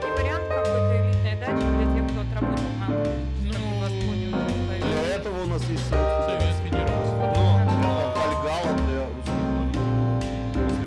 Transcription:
Already playing: upright bass D#2, grand piano G4 A#4
0.02 grand piano D#4 A4 C5, ride
0.16 upright bass F2, kick, ride
0.51 grand piano A4 C5 D#5
0.64 upright bass G2, kick, hi-hat pedal, ride
1.12 upright bass F2, kick, ride
1.47 grand piano D#3 G3 A3 C4
1.60 upright bass C2, kick, hi-hat pedal, ride
2.08 upright bass A#1, kick, ride
2.41 grand piano D3 F3 A3 C4
2.56 upright bass A1, kick, hi-hat pedal, ride
2.88 grand piano D3 F3 A3 D4
3.05 upright bass C2, kick, ride
3.52 upright bass A1, kick, hi-hat pedal, ride
3.86 ride
4.00 upright bass G#1, kick, ride
4.33 grand piano D#3 F#3 A#3 B3
4.48 upright bass F#1, kick, hi-hat pedal, ride
4.82 grand piano D#3 F3 G#3 B3, ride
4.96 upright bass C#2, kick, ride
5.43 upright bass B1, hi-hat pedal
5.60 snare
5.76 snare
5.91 upright bass D#2, grand piano G4 A#4 D#5, kick, crash
6.39 upright bass F2, kick, hi-hat pedal, ride
6.72 grand piano D3 F3 G3 A#4 F5, kick, ride
6.87 upright bass A2, grand piano A#4 D#5, ride
6.91 grand piano G4
7.20 grand piano A#4 D5 G5
7.35 upright bass G2, kick, hi-hat pedal, ride
7.66 grand piano D#3 F#3 A3 C4 A5, snare
7.82 upright bass F2, grand piano D#5 F#5 A#5, kick, ride
8.15 grand piano D#5 A5 C6, snare, ride
8.30 upright bass D#2, hi-hat pedal
8.63 grand piano D#3 F#3 A3 C4, ride
8.78 upright bass D2, kick, ride
9.25 upright bass C2, grand piano D#3 F#3 A3 C4, kick, hi-hat pedal, ride
9.73 upright bass A#1, grand piano D3 F3 G3 C4, kick, ride
10.21 upright bass A1, kick, hi-hat pedal, ride
10.54 grand piano D3 F3 G3 C4, kick, ride
10.69 upright bass G1, kick, ride

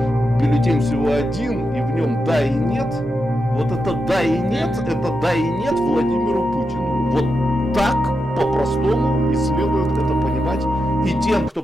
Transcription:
Already playing: double bass section A#1, ambient pad A#2 A#3 D4 G4 C5, synth drone C3 G3, glass harmonica G5
4.80 double bass section C2, ambient pad C3, glass harmonica A#5
5.71 handpan F4
6.00 ambient pad D#4
8.40 handpan G4

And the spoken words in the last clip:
бюллетень всего один, и в нем да и нет, вот это да и нет, это да и нет Владимиру Путину. Вот так по-простому и следует это понимать и тем, кто